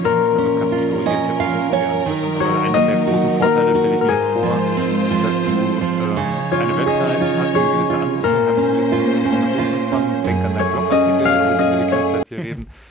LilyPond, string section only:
\new Staff \with { instrumentName = "String section" } { \time 3/4 \key bes \minor \tempo 4 = 89 << { bes'2.~ | bes'2. | c''2. | des''2. |
c''2. | aes'2. | } \\ { <f des'>2. | <ges ees'>2. | <aes f'>2. | <f ees'>2. |
<bes des'>2. | <ges a>2. | } >> }